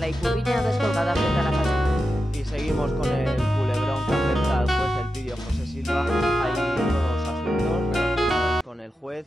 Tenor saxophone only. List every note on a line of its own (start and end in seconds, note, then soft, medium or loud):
0.24 0.34 A#3 medium
0.46 0.78 B3 medium
0.79 1.12 C#4 medium
1.16 1.48 D#4 medium
1.51 1.63 D#4 medium
1.65 1.97 F#4 medium
3.04 3.14 B3 medium
3.26 3.32 C#4 medium
3.39 3.71 D#4 medium
3.76 4.07 D#4 medium
4.12 4.32 C#4 medium
4.35 4.55 D#4 medium
4.68 5.00 F#4 medium
5.87 6.11 F4 medium
6.10 6.21 G#4 medium
6.22 6.44 G#4 medium
6.43 6.55 F#4 medium
6.57 6.80 F4 medium
6.79 7.47 D#4 medium
7.95 8.15 F4 medium
8.17 8.29 G#4 medium
8.31 8.61 F#4 loud